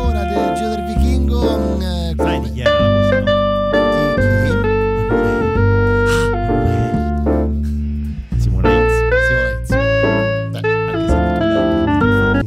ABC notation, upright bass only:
X:1
M:3/4
L:1/8
Q:"Swing" 1/4=130
K:Dm
V:1 name="Upright bass" clef=bass
D,,4 ^C,,2 | D,,6 | G,,,6 | G,,,4- G,,, F,,, |
G,,,4- (3G,,, F,, A,, | D,,4- D,, z | B,,,6 | A,,,6 |
D,,4 G,,,2 |]